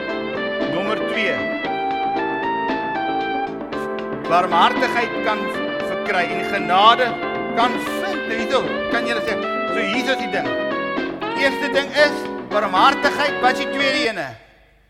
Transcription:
Already playing: D3 G3 C4 D4 E4 C5
0.08 A3 D4 E4 G4 A4, closed hi-hat
0.21 muted fretless electric bass stroke, high conga
0.33 C2 C4, closed hi-hat, low conga
0.37 D5
0.60 G2 E4, snare, closed hi-hat
0.72 high conga
0.86 E4, closed hi-hat, high conga
0.99 E2 A3 D4 G4 C5
1.13 E5, closed hi-hat
1.26 C4, muted fretless electric bass stroke
1.38 E2, closed hi-hat, low conga
1.52 D4, muted fretless electric bass stroke, high conga
1.63 A1 C#3 A3 A#3 C#4 E4 G4 A#4, kick, closed hi-hat
1.67 G5
1.91 muted fretless electric bass stroke, kick, closed hi-hat
2.03 A1, low conga
2.15 C#4 E4 G4 A#4 A5, closed hi-hat
2.30 high conga
2.42 A1 C#4 A#5, closed hi-hat, low conga
2.68 A1 E4 A5, snare, closed hi-hat
2.83 high conga
2.95 E4 G5, closed hi-hat, high conga
3.08 A1 C#4 E4 G4 A4
3.21 closed hi-hat
3.34 C#4, muted fretless electric bass stroke
3.47 A1, closed hi-hat, low conga
3.61 D4, high conga
3.72 D2 D3 F3 A3 C4 D4 E4 G4 C5, kick, closed hi-hat
3.99 muted fretless electric bass stroke, kick, closed hi-hat
4.12 D2, low conga
4.24 A3 D4 F4 G4 C5, closed hi-hat
4.38 muted fretless electric bass stroke, high conga
4.49 D2 D4 B4, closed hi-hat, low conga
4.76 A1 F4 B4, snare, closed hi-hat
4.91 high conga
5.02 F4 C5, closed hi-hat, high conga
5.15 G2 A3 D4 G4 C5
5.29 closed hi-hat
5.41 C4, muted fretless electric bass stroke
5.54 G2 D5, closed hi-hat, low conga
5.68 D4, muted fretless electric bass stroke, high conga
5.79 C2 A3 D4 G4 C5, kick, closed hi-hat
6.06 F5, muted fretless electric bass stroke, kick, closed hi-hat
6.19 D2, low conga
6.29 A3 D4 F4 G4 A4, closed hi-hat
6.46 high conga
6.57 D2 D4, kick, closed hi-hat, low conga
6.83 D2 F4, high tom
6.98 high conga
7.09 F4, kick, high conga
7.22 D2 A3 D4 G4 C5, kick
7.35 E2, mid tom
7.49 C4, high conga
7.61 D2 B4, snare, low conga
7.74 D4, floor tom, high conga
7.86 D2 A3 D4 G4 C5 D5, kick, crash
8.13 C5, muted fretless electric bass stroke, kick, closed hi-hat
8.26 D2, low conga
8.38 A3 D4 F4 G4 C5, closed hi-hat
8.53 muted fretless electric bass stroke, high conga
8.64 D2 D4 D5, closed hi-hat, low conga
8.89 A1 F4, snare, closed hi-hat
9.04 high conga
9.15 F4, closed hi-hat, high conga
9.29 G2 A3 D4 G4 A4
9.42 E5, closed hi-hat
9.56 C4, muted fretless electric bass stroke
9.68 G2, closed hi-hat, low conga
9.81 D4, muted fretless electric bass stroke, high conga
9.93 C#2 G#3 C#4 F#4 B4 F#5, kick, closed hi-hat
10.19 muted fretless electric bass stroke, kick, closed hi-hat
10.33 C#2, low conga
10.44 G#3 C#4 E4 F#4 B4 D#5, closed hi-hat
10.59 high conga
10.70 E2 C#4 C#5, closed hi-hat, low conga
10.96 F#2 E4 C5, snare, closed hi-hat
11.09 high conga
11.22 E4 A#4, closed hi-hat, high conga
11.35 F#2 G#3 C#4 F#4 A#4
11.48 closed hi-hat
11.61 C4, muted fretless electric bass stroke
11.73 F#2, closed hi-hat, low conga
11.86 C#4, high conga
11.98 B1 G#3 C#4 D#4 F#4 B4, kick, closed hi-hat
12.25 muted fretless electric bass stroke, kick, closed hi-hat
12.38 B1, low conga
12.51 G#3 C#4 F#4 C#5, closed hi-hat
12.64 muted fretless electric bass stroke, high conga
12.76 B1 D#4 B4, closed hi-hat, low conga
13.02 F#2 F#4, snare, closed hi-hat
13.16 high conga
13.28 F#4 C#5, closed hi-hat, high conga
13.41 D#2 G#3 C#4 F#4 B4
13.54 closed hi-hat
13.68 C#4, muted fretless electric bass stroke
13.80 D#2 D5, closed hi-hat, low conga
13.94 D#4, high conga

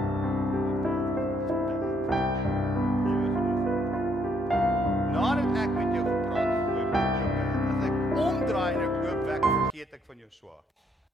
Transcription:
Already playing: C2 G2 E4 G4 C5 A5
0.24 C4
0.53 G4
0.85 E4
1.17 C5
1.50 E4
1.82 G4
2.08 C2 G5
2.45 G2
2.76 B3
3.05 G4
3.35 F4
3.66 B4
3.93 F4
4.24 G4
4.50 C2 F5
4.85 G2
5.15 B3
5.44 G4
5.76 F4
6.06 B4
6.35 F4 E5
6.68 G4
6.92 C2 G5
7.25 G2
7.54 C4
7.82 G4
8.11 E4
8.41 C5
8.75 E4
9.11 G4
9.43 C2 C6

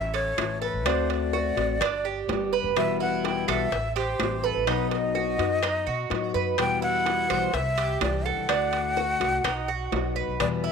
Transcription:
Already playing: A1 E5
0.14 A4 C#5, high timbale
0.37 A1 E3 A3 C#4 E4, high bongo, low bongo, high timbale, claves
0.62 A4 B4, high bongo
0.73 A1
0.85 D2 D3 A3 C4 D4 F#4 C5, high bongo, high timbale, claves
1.09 D5, high bongo, high timbale
1.33 F#4, high bongo
1.57 A1 A3 C4 F#4, high bongo, high timbale
1.80 G1 D4, muted steel-string acoustic guitar stroke, high bongo, high timbale, claves
2.05 G4
2.28 G1 G3 B3 D4 G4, high bongo, low bongo, high timbale, low timbale
2.53 B4, high bongo
2.64 F#1
2.76 E1 B2 E3 G3 B3 F#4 E5, high bongo, high timbale, claves
3.00 E4 F#5, high bongo
3.25 G5, high bongo, high timbale
3.48 B1 E3 G3 B3 F#4 A4 E5, high bongo, high timbale, claves
3.72 A1 E5, muted steel-string acoustic guitar stroke, high bongo
3.96 G4 C5, high timbale
4.19 A1 E3 G3 C4 E4, high bongo, low bongo, high timbale, low timbale, claves
4.43 A4 B4, high bongo
4.55 A1
4.67 B1 B2 F#3 B3 D#4 F#4 B4, high bongo, high timbale, claves
4.91 D#5, high bongo, high timbale
5.15 F#4, high bongo
5.38 F#2 F#3 B3 D#4 F#4, high bongo, high timbale
5.63 D#4, muted steel-string acoustic guitar stroke, high bongo, high timbale, claves
5.87 B2 F#4
6.10 A2 F#3 B3 D#4 F#4, high bongo, low bongo, high timbale
6.34 F#2 B4, high bongo
6.58 E2 B2 E3 G3 B3 F#4 G5, high bongo, high timbale, claves
6.82 E4 F#5, high bongo
7.06 high bongo, high timbale
7.29 B1 E3 G3 B3 F#4 C5, high bongo, high timbale, claves
7.53 C2 E5, high bongo
7.78 G4, high timbale
8.01 C2 E3 G3 D4 E4 D5, high bongo, low bongo, high timbale, low timbale, claves
8.25 A4 F#5, high bongo
8.37 C2
8.49 D2 D3 A3 D4 F#4, high bongo, high timbale, claves
8.73 high bongo, high timbale
8.97 F#4, high bongo
9.20 C2 A3 D4 F#4, high bongo, high timbale
9.44 B1 D#4, muted steel-string acoustic guitar stroke, high bongo, high timbale, claves
9.68 F#4
9.92 B1 F#3 B3 D#4 F#4, high bongo, low bongo, high timbale, low timbale
10.16 B4, high bongo
10.28 B1
10.40 E2 B2 E3 G3 B3 E4 D5, high bongo, high timbale, claves
10.64 E4 E5, high bongo

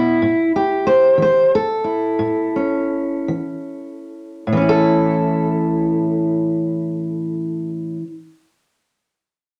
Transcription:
Already playing: B2 A3 E4
0.22 A2
0.56 G4
0.87 C5
1.18 E3
1.22 C5
1.55 A4
1.84 E4
2.19 A2
2.56 C#4
3.28 E3
4.47 A2
4.52 E3
4.57 C#4
4.62 E4
4.69 A4

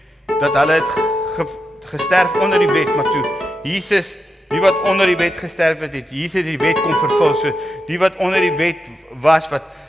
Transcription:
0.29 A4
0.46 C#5
0.63 C#5
0.80 B4
0.96 A4
1.99 C#5
2.17 B4
2.34 A4
2.53 G#4
2.68 F#4
2.87 A4
3.05 B4
3.24 D5
3.40 E5
4.51 A4
4.67 C#5
4.86 C#5
5.04 E5
5.19 F#5
6.60 A4
6.76 C#5
6.92 B4
7.09 G#4
7.24 A4
8.34 A4

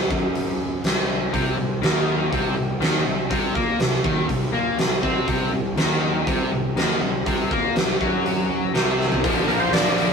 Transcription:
0.10 F#2, kick
0.35 open hi-hat
0.84 C2, snare, open hi-hat
1.33 C2 C3, kick, open hi-hat
1.57 C2 C3
1.81 D#2 D#3, snare, open hi-hat
2.31 C2 C3, kick, open hi-hat
2.56 C2 C3
2.80 D#2 D#3, snare, open hi-hat
3.05 C2 C3
3.30 C2 C3, kick, open hi-hat
3.54 A#2 A#3, kick
3.79 C2 C3, snare, open hi-hat
4.04 D#2 D#3, kick
4.28 C2 C3, kick, open hi-hat
4.53 A#2 A#3
4.78 C2 C3, snare, open hi-hat
5.03 C3 C4, kick
5.28 C2 C3, kick, open hi-hat
5.51 C2 C3
5.76 D#2 D#3, snare, open hi-hat
6.27 C2 C3, kick, open hi-hat
6.51 C2 C3
6.75 D#2 D#3, snare, open hi-hat
7.00 C2 C3
7.26 C2 C3, kick, open hi-hat
7.51 A#2 A#3, kick
7.75 C2 C3, snare, open hi-hat
8.00 F#2 F#3, kick
8.26 open hi-hat
8.74 C2 C3, snare, open hi-hat
9.01 snare
9.12 floor tom
9.23 A#1 A#2 D3 F3 A#3 D4, kick, open hi-hat
9.27 F4
9.47 A#1 F3 A#3 D4 A#4, open hi-hat
9.60 C5
9.72 A#1 A#2 D3 F3 A#3 D4 D5, snare, open hi-hat
9.96 A#1 F3 A#3 D4, open hi-hat

